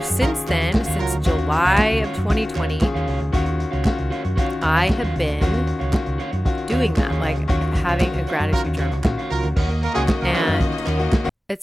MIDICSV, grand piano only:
0, 0, Header, 1, 2, 480
1, 0, Start_track
1, 0, Key_signature, -6, "minor"
1, 0, Tempo, 519031
1, 1167, Time_signature, 4, 2, 24, 8
1, 10445, End_track
2, 0, Start_track
2, 0, Title_t, "Grand piano"
2, 0, Program_c, 0, 0
2, 0, Control_c, 0, 64, 127
2, 0, Note_on_c, 0, 51, 80
2, 0, Note_on_c, 0, 61, 79
2, 0, Note_on_c, 0, 65, 74
2, 0, Note_on_c, 0, 66, 75
2, 0, Note_on_c, 0, 68, 99
2, 124, Note_off_c, 0, 68, 0
2, 191, Note_off_c, 0, 51, 0
2, 191, Note_on_c, 0, 51, 83
2, 195, Note_off_c, 0, 61, 0
2, 195, Note_on_c, 0, 61, 77
2, 198, Note_off_c, 0, 65, 0
2, 198, Note_on_c, 0, 65, 74
2, 203, Note_on_c, 0, 68, 86
2, 569, Note_off_c, 0, 51, 0
2, 571, Note_off_c, 0, 61, 0
2, 573, Note_off_c, 0, 65, 0
2, 575, Note_off_c, 0, 68, 0
2, 672, Note_on_c, 0, 51, 79
2, 677, Note_on_c, 0, 61, 69
2, 681, Note_on_c, 0, 65, 65
2, 688, Note_off_c, 0, 66, 0
2, 688, Note_on_c, 0, 66, 74
2, 1050, Note_off_c, 0, 51, 0
2, 1052, Note_off_c, 0, 61, 0
2, 1055, Note_off_c, 0, 65, 0
2, 1058, Note_off_c, 0, 66, 0
2, 1153, Note_on_c, 0, 51, 92
2, 1160, Note_on_c, 0, 61, 87
2, 1163, Note_on_c, 0, 65, 85
2, 1168, Note_on_c, 0, 66, 105
2, 1530, Note_off_c, 0, 51, 0
2, 1534, Note_off_c, 0, 61, 0
2, 1535, Note_off_c, 0, 65, 0
2, 1538, Note_off_c, 0, 66, 0
2, 1635, Note_on_c, 0, 51, 89
2, 1641, Note_on_c, 0, 61, 74
2, 1642, Note_on_c, 0, 65, 79
2, 1648, Note_on_c, 0, 66, 94
2, 2011, Note_off_c, 0, 51, 0
2, 2014, Note_off_c, 0, 61, 0
2, 2014, Note_off_c, 0, 65, 0
2, 2018, Note_off_c, 0, 66, 0
2, 2114, Note_on_c, 0, 51, 81
2, 2120, Note_on_c, 0, 61, 70
2, 2121, Note_on_c, 0, 65, 74
2, 2130, Note_on_c, 0, 66, 84
2, 2490, Note_off_c, 0, 51, 0
2, 2494, Note_off_c, 0, 61, 0
2, 2494, Note_off_c, 0, 65, 0
2, 2499, Note_off_c, 0, 66, 0
2, 2596, Note_on_c, 0, 51, 80
2, 2600, Note_on_c, 0, 61, 69
2, 2608, Note_on_c, 0, 65, 76
2, 2609, Note_on_c, 0, 68, 91
2, 2971, Note_off_c, 0, 51, 0
2, 2974, Note_off_c, 0, 61, 0
2, 2977, Note_off_c, 0, 65, 0
2, 2978, Note_off_c, 0, 68, 0
2, 3076, Note_on_c, 0, 51, 99
2, 3081, Note_on_c, 0, 61, 86
2, 3087, Note_on_c, 0, 65, 87
2, 3089, Note_on_c, 0, 66, 109
2, 3451, Note_off_c, 0, 51, 0
2, 3454, Note_off_c, 0, 61, 0
2, 3457, Note_off_c, 0, 65, 0
2, 3458, Note_off_c, 0, 66, 0
2, 3563, Note_on_c, 0, 51, 84
2, 3568, Note_on_c, 0, 61, 84
2, 3572, Note_on_c, 0, 65, 87
2, 3574, Note_on_c, 0, 66, 98
2, 3935, Note_off_c, 0, 51, 0
2, 3938, Note_off_c, 0, 61, 0
2, 3939, Note_off_c, 0, 65, 0
2, 3941, Note_off_c, 0, 66, 0
2, 4042, Note_on_c, 0, 51, 87
2, 4048, Note_on_c, 0, 61, 71
2, 4051, Note_on_c, 0, 65, 80
2, 4056, Note_on_c, 0, 66, 93
2, 4415, Note_off_c, 0, 51, 0
2, 4418, Note_off_c, 0, 61, 0
2, 4419, Note_off_c, 0, 65, 0
2, 4421, Note_off_c, 0, 66, 0
2, 4522, Note_on_c, 0, 51, 83
2, 4527, Note_on_c, 0, 61, 69
2, 4530, Note_on_c, 0, 65, 72
2, 4538, Note_on_c, 0, 66, 90
2, 4894, Note_off_c, 0, 51, 0
2, 4897, Note_off_c, 0, 61, 0
2, 4899, Note_off_c, 0, 65, 0
2, 4902, Note_off_c, 0, 66, 0
2, 5004, Note_on_c, 0, 51, 97
2, 5010, Note_on_c, 0, 61, 89
2, 5013, Note_on_c, 0, 65, 91
2, 5018, Note_on_c, 0, 66, 118
2, 5375, Note_off_c, 0, 51, 0
2, 5378, Note_off_c, 0, 61, 0
2, 5380, Note_off_c, 0, 65, 0
2, 5382, Note_off_c, 0, 66, 0
2, 5478, Note_on_c, 0, 51, 88
2, 5481, Note_on_c, 0, 61, 76
2, 5485, Note_on_c, 0, 65, 78
2, 5494, Note_on_c, 0, 66, 94
2, 5853, Note_off_c, 0, 51, 0
2, 5854, Note_off_c, 0, 61, 0
2, 5856, Note_off_c, 0, 65, 0
2, 5861, Note_off_c, 0, 66, 0
2, 5964, Note_on_c, 0, 51, 78
2, 5967, Note_on_c, 0, 61, 74
2, 5970, Note_on_c, 0, 65, 82
2, 5975, Note_on_c, 0, 66, 97
2, 6336, Note_off_c, 0, 51, 0
2, 6337, Note_off_c, 0, 61, 0
2, 6339, Note_off_c, 0, 65, 0
2, 6341, Note_off_c, 0, 66, 0
2, 6439, Note_on_c, 0, 51, 80
2, 6445, Note_on_c, 0, 61, 75
2, 6445, Note_on_c, 0, 65, 73
2, 6449, Note_on_c, 0, 68, 76
2, 6813, Note_off_c, 0, 51, 0
2, 6816, Note_off_c, 0, 61, 0
2, 6817, Note_off_c, 0, 65, 0
2, 6819, Note_off_c, 0, 68, 0
2, 6915, Note_on_c, 0, 51, 98
2, 6918, Note_on_c, 0, 61, 95
2, 6925, Note_on_c, 0, 65, 91
2, 6927, Note_on_c, 0, 66, 103
2, 7291, Note_off_c, 0, 51, 0
2, 7293, Note_off_c, 0, 61, 0
2, 7296, Note_off_c, 0, 65, 0
2, 7298, Note_off_c, 0, 66, 0
2, 7398, Note_on_c, 0, 51, 85
2, 7402, Note_on_c, 0, 61, 80
2, 7410, Note_on_c, 0, 65, 77
2, 7415, Note_on_c, 0, 66, 105
2, 7773, Note_off_c, 0, 51, 0
2, 7775, Note_off_c, 0, 61, 0
2, 7779, Note_off_c, 0, 65, 0
2, 7782, Note_off_c, 0, 66, 0
2, 7877, Note_on_c, 0, 51, 81
2, 7880, Note_on_c, 0, 61, 70
2, 7888, Note_on_c, 0, 65, 69
2, 7891, Note_on_c, 0, 66, 84
2, 8253, Note_off_c, 0, 51, 0
2, 8254, Note_off_c, 0, 61, 0
2, 8258, Note_off_c, 0, 65, 0
2, 8260, Note_off_c, 0, 66, 0
2, 8356, Note_on_c, 0, 51, 75
2, 8359, Note_on_c, 0, 61, 69
2, 8366, Note_on_c, 0, 65, 76
2, 8369, Note_on_c, 0, 66, 88
2, 8732, Note_off_c, 0, 51, 0
2, 8734, Note_off_c, 0, 61, 0
2, 8737, Note_off_c, 0, 65, 0
2, 8739, Note_off_c, 0, 66, 0
2, 8860, Control_c, 0, 64, 0
2, 9030, Control_c, 0, 64, 127
2, 9192, Note_on_c, 0, 51, 93
2, 9199, Note_on_c, 0, 58, 84
2, 9202, Note_on_c, 0, 61, 84
2, 9206, Note_on_c, 0, 66, 110
2, 9478, Note_off_c, 0, 51, 0
2, 9481, Note_off_c, 0, 58, 0
2, 9483, Note_off_c, 0, 61, 0
2, 9485, Note_off_c, 0, 66, 0
2, 9553, Note_on_c, 0, 51, 90
2, 9556, Note_on_c, 0, 58, 79
2, 9564, Note_on_c, 0, 61, 80
2, 9568, Note_on_c, 0, 66, 98
2, 9653, Note_off_c, 0, 51, 0
2, 9655, Note_off_c, 0, 58, 0
2, 9659, Note_off_c, 0, 61, 0
2, 9661, Note_off_c, 0, 66, 0
2, 9669, Note_on_c, 0, 51, 88
2, 9675, Note_on_c, 0, 58, 82
2, 9679, Note_on_c, 0, 61, 84
2, 9685, Note_on_c, 0, 63, 74
2, 9742, Note_on_c, 0, 65, 99
2, 9744, Note_off_c, 0, 63, 0
2, 10049, Note_off_c, 0, 51, 0
2, 10052, Note_off_c, 0, 58, 0
2, 10054, Note_off_c, 0, 61, 0
2, 10086, Note_off_c, 0, 65, 0
2, 10148, Note_on_c, 0, 51, 85
2, 10155, Note_on_c, 0, 58, 88
2, 10161, Note_on_c, 0, 61, 77
2, 10165, Note_on_c, 0, 66, 98
2, 10344, Note_off_c, 0, 51, 0
2, 10347, Note_off_c, 0, 58, 0
2, 10350, Note_off_c, 0, 61, 0
2, 10352, Note_off_c, 0, 66, 0
2, 10395, Note_on_c, 0, 51, 99
2, 10397, Note_on_c, 0, 58, 101
2, 10403, Note_on_c, 0, 61, 98
2, 10405, Note_on_c, 0, 66, 113
2, 10445, Note_off_c, 0, 51, 0
2, 10445, Note_off_c, 0, 58, 0
2, 10445, Note_off_c, 0, 61, 0
2, 10445, Note_off_c, 0, 66, 0
2, 10445, End_track
0, 0, End_of_file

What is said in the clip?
since then, since July of 2020, I have been doing that, like having a gratitude journal. And it